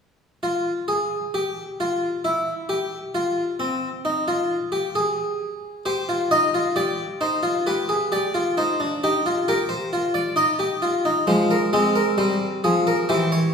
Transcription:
0.43 0.71 F4 medium
0.88 1.17 G#4 medium
1.34 1.62 G4 medium
1.80 2.08 F4 medium
2.25 2.53 E4 medium
2.69 2.98 G4 medium
3.15 3.43 F4 medium
3.60 3.88 C4 medium
4.05 4.27 D#4 medium
4.28 4.56 F4 medium
4.72 4.95 G4 medium
4.95 5.83 G#4 medium
5.86 6.08 G4 medium
5.86 6.14 C5 medium
6.09 6.30 F4 soft
6.31 6.53 D#4 medium
6.31 6.59 D#5 medium
6.54 6.76 F4 soft
6.76 7.04 G4 medium
6.76 7.04 D5 medium
7.21 7.43 D#4 medium
7.21 7.49 C5 medium
7.43 7.65 F4 medium
7.67 7.89 G4 medium
7.67 7.95 B4 medium
7.89 8.11 G#4 medium
8.12 8.34 G4 medium
8.12 8.40 D5 medium
8.34 8.56 F4 medium
8.57 8.79 D#4 medium
8.57 8.85 C5 medium
8.80 9.02 D4 medium
9.04 9.25 D#4 medium
9.04 9.31 G4 medium
9.26 9.47 F4 medium
9.48 9.76 G4 medium
9.48 9.70 A#4 medium
9.69 9.97 C5 medium
9.93 10.21 F4 medium
10.14 10.36 D5 medium
10.36 10.59 D#4 medium
10.36 11.25 D#5 medium
10.59 10.82 G4 medium
10.82 11.04 F4 medium
11.05 11.27 D#4 medium
11.27 11.56 F3 medium
11.27 11.56 G#3 medium
11.27 11.50 C5 medium
11.51 11.73 A#4 medium
11.73 12.01 G#3 medium
11.73 13.05 C4 medium
11.73 11.95 G#4 medium
11.96 12.18 A#4 medium
12.18 12.46 G3 medium
12.18 12.46 C5 medium
12.64 12.92 F3 medium
12.64 12.86 G#4 medium
12.87 13.09 A#4 medium
13.09 13.37 E3 medium
13.09 13.38 G4 medium
13.09 13.31 C5 medium
13.32 13.54 C#5 medium

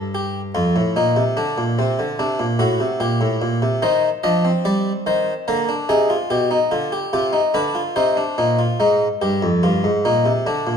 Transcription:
0.00 0.52 G2 medium
0.15 0.40 G4 medium
0.55 0.75 F2 medium
0.55 0.80 F4 medium
0.76 0.95 A2 medium
0.96 1.16 A#2 medium
0.96 1.21 D#4 medium
1.16 1.36 C3 medium
1.37 1.57 D3 medium
1.37 1.62 D4 medium
1.58 1.77 A#2 medium
1.79 1.98 C3 medium
1.79 2.04 C4 medium
1.99 2.18 D3 medium
2.19 2.39 C3 medium
2.19 2.44 D4 medium
2.39 2.59 A#2 medium
2.59 2.79 A2 medium
2.59 2.85 F#4 medium
2.80 3.00 C3 medium
3.00 3.20 A#2 medium
3.00 3.80 G4 medium
3.21 3.40 A2 medium
3.42 3.61 A#2 medium
3.62 3.82 C3 medium
3.82 4.08 D#3 medium
3.82 4.08 D#4 medium
3.82 4.08 C5 medium
4.23 4.49 F3 medium
4.23 4.43 D4 medium
4.23 4.49 D#5 medium
4.45 5.45 C4 medium
4.65 4.91 G3 medium
4.65 4.90 D5 medium
5.06 5.32 D#3 medium
5.06 5.32 C5 medium
5.48 5.74 D3 medium
5.48 5.68 A#3 medium
5.48 5.73 A#4 medium
5.69 5.89 D4 medium
5.89 6.15 C3 medium
5.89 6.09 D#4 medium
5.89 6.15 G#4 medium
6.10 6.30 F4 medium
6.30 6.56 B2 medium
6.30 6.50 G4 medium
6.51 6.71 D#4 medium
6.71 6.97 D3 medium
6.71 6.92 F4 medium
6.92 7.12 G4 medium
7.13 7.39 C3 medium
7.13 7.33 F4 medium
7.13 7.39 G4 medium
7.33 7.53 D#4 medium
7.54 7.80 D3 medium
7.54 7.75 D4 medium
7.54 7.80 B4 medium
7.75 7.95 F4 medium
7.96 8.22 C3 medium
7.96 8.16 D#4 medium
7.96 8.77 C5 medium
8.17 8.37 D4 medium
8.38 8.64 A#2 medium
8.38 8.58 D#4 medium
8.59 8.79 F4 medium
8.80 9.06 G#2 medium
8.80 9.06 D#4 medium
9.22 9.42 G2 soft
9.22 9.48 G4 medium
9.43 9.63 F2 medium
9.63 9.84 G2 medium
9.63 9.89 F4 medium
9.84 10.04 G#2 medium
10.05 10.25 A#2 medium
10.05 10.31 D#4 medium
10.25 10.45 C3 soft
10.46 10.66 D3 medium
10.46 10.72 D4 medium
10.67 10.77 A#2 medium

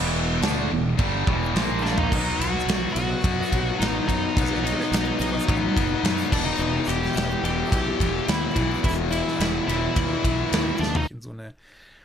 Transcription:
0.00 0.39 E1 medium
0.00 0.42 E2 medium
0.00 0.43 B2 loud
0.00 0.43 E3 loud
0.41 0.68 D2 medium
0.41 0.71 D3 medium
0.41 0.71 A3 loud
0.41 0.71 D4 loud
0.41 snare loud
0.41 crash medium
0.71 0.97 E1 medium
0.71 0.94 E2 medium
0.71 0.94 B2 medium
0.99 1.25 G1 loud
0.99 1.26 G2 medium
0.99 1.27 D3 loud
0.99 1.27 G3 loud
0.99 kick loud
0.99 crash medium
1.27 1.53 E1 loud
1.27 1.55 E2 loud
1.27 1.57 B2 loud
1.27 1.57 E3 loud
1.27 kick loud
1.55 2.07 A#1 loud
1.55 2.11 A#2 loud
1.55 2.12 F3 loud
1.55 2.12 A#3 loud
1.55 snare loud
1.55 crash medium
1.83 1.97 D4 medium
1.83 snare medium
1.97 2.41 D#4 loud
1.97 floor tom loud
2.11 2.30 B1 loud
2.11 3.50 B2 medium
2.11 3.51 F#3 loud
2.11 3.51 B3 loud
2.11 kick loud
2.11 crash loud
2.39 2.58 B1 medium
2.39 2.92 F#4 loud
2.39 ride medium
2.67 2.85 B1 medium
2.67 snare loud
2.67 ride loud
2.93 3.14 B1 medium
2.93 3.75 F#4 loud
2.93 ride medium
3.22 3.42 F#2 loud
3.22 4.33 B2 medium
3.22 4.34 F#3 medium
3.22 4.38 B3 loud
3.22 kick loud
3.22 ride loud
3.52 3.70 B1 medium
3.52 3.78 B2 medium
3.52 3.79 F#3 medium
3.52 3.81 B3 medium
3.52 kick medium
3.52 ride medium
3.79 3.99 A1 medium
3.79 4.34 B2 medium
3.79 4.34 F#3 medium
3.79 4.38 B3 medium
3.79 4.06 D#4 loud
3.79 snare loud
3.79 ride loud
4.07 4.26 F#2 medium
4.07 4.63 D#4 loud
4.07 kick medium
4.07 ride medium
4.36 4.74 B1 medium
4.36 5.74 B2 loud
4.36 5.75 F#3 loud
4.36 5.75 B3 medium
4.36 kick loud
4.36 ride loud
4.64 5.16 D#4 loud
4.64 ride medium
4.80 snare soft
4.92 5.10 B1 medium
4.92 snare loud
4.92 ride loud
5.20 5.38 B1 loud
5.20 6.32 D#4 loud
5.20 ride medium
5.46 5.67 A1 loud
5.46 6.29 B2 medium
5.46 6.30 F#3 medium
5.46 8.99 B3 loud
5.46 kick loud
5.46 ride loud
5.76 5.95 F#1 medium
5.76 6.02 B2 medium
5.76 6.03 F#3 medium
5.76 6.06 B3 medium
5.76 kick loud
5.76 ride medium
6.03 6.22 F#2 medium
6.03 6.30 B2 medium
6.03 6.31 F#3 medium
6.03 9.56 B3 loud
6.03 snare loud
6.03 ride loud
6.31 6.51 E1 loud
6.31 7.71 E2 medium
6.31 7.71 B2 loud
6.31 7.73 E3 loud
6.31 6.45 D4 medium
6.31 kick loud
6.31 crash loud
6.45 6.89 D#4 loud
6.59 6.78 E1 loud
6.87 7.07 E1 loud
6.87 7.15 G4 loud
6.87 ride medium
7.04 snare soft
7.16 7.34 E1 medium
7.16 7.43 G4 loud
7.16 snare loud
7.16 ride loud
7.42 7.62 E1 medium
7.42 8.54 E2 medium
7.42 8.54 B2 medium
7.42 8.53 E3 medium
7.42 8.31 G4 loud
7.42 ride medium
7.71 7.91 B1 loud
7.71 7.98 E2 medium
7.71 7.98 B2 medium
7.71 7.98 E3 medium
7.71 kick loud
7.71 ride loud
7.99 8.18 E1 medium
7.99 8.54 E2 medium
7.99 8.55 B2 medium
7.99 8.54 E3 medium
7.99 kick medium
7.99 ride medium
8.28 8.47 D#2 loud
8.28 8.83 E4 loud
8.28 snare loud
8.28 ride loud
8.55 8.75 B1 medium
8.55 9.94 E2 loud
8.55 9.94 B2 medium
8.55 9.95 E3 medium
8.55 kick medium
8.55 ride medium
8.84 9.21 E1 medium
8.84 8.92 E4 loud
8.84 kick loud
8.84 ride loud
9.11 9.67 E4 loud
9.11 ride medium
9.28 snare soft
9.40 9.58 E1 medium
9.40 snare loud
9.40 ride loud
9.67 9.87 E1 medium
9.67 10.80 E2 medium
9.67 10.79 B2 medium
9.67 10.78 E3 medium
9.67 10.80 E4 loud
9.67 ride medium
9.96 10.15 D#2 medium
9.96 10.23 E2 medium
9.96 10.23 B2 medium
9.96 10.24 E3 medium
9.96 kick loud
9.96 ride loud
10.24 10.43 B1 medium
10.24 10.80 E2 medium
10.24 10.80 B2 medium
10.24 10.79 E3 medium
10.24 kick medium
10.24 ride medium
10.52 10.71 D#2 medium
10.52 snare loud
10.52 ride loud
10.79 10.98 D#2 medium
10.79 10.96 D4 medium
10.79 snare medium
10.95 11.08 D#4 loud
10.95 floor tom loud

